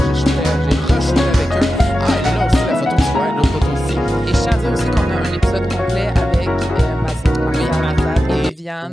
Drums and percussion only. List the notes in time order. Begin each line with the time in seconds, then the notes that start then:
0.00 tambourine
0.26 snare, closed hi-hat, tambourine
0.45 clap, closed hi-hat, tambourine
0.71 kick, snare, closed hi-hat, tambourine
0.89 kick, closed hi-hat, tambourine
1.16 snare, closed hi-hat, tambourine
1.34 kick, clap, closed hi-hat, tambourine
1.62 snare, closed hi-hat, tambourine
1.80 kick, closed hi-hat, tambourine
2.06 snare, clap, closed hi-hat, tambourine
2.25 clap, closed hi-hat, tambourine
2.52 kick, snare, closed hi-hat, tambourine
2.98 kick, snare, crash
3.44 kick, snare, crash
3.62 kick, closed hi-hat
3.88 cross-stick, closed hi-hat
4.08 closed hi-hat
4.34 kick, cross-stick, closed hi-hat
4.52 kick, closed hi-hat
4.79 cross-stick, closed hi-hat
4.97 kick, closed hi-hat
5.25 cross-stick, closed hi-hat
5.43 kick, closed hi-hat
5.70 cross-stick, closed hi-hat
5.89 closed hi-hat
6.16 kick, cross-stick, closed hi-hat
6.34 kick, closed hi-hat
6.61 cross-stick, closed hi-hat
6.79 kick, closed hi-hat
7.08 cross-stick, closed hi-hat
7.26 kick, closed hi-hat
7.54 cross-stick, closed hi-hat
7.73 closed hi-hat
7.98 kick, cross-stick, closed hi-hat
8.16 kick, closed hi-hat
8.44 cross-stick, closed hi-hat